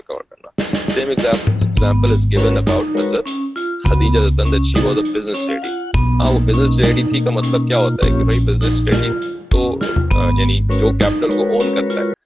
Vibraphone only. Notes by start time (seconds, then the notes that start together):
1.78 B3
2.37 C#4
2.67 D#4
3.26 C#4
3.56 F4
3.85 B3
4.45 C#4
4.75 D#4
5.34 C#4
5.65 F4
5.94 B3
6.53 C#4
6.83 D#4
7.42 C#4
7.72 F4
8.02 C#4
8.61 D#4
8.92 F4
9.51 C#4
9.81 F4
10.10 B3
10.71 C#4
11.01 D#4
11.61 C#4
11.90 F4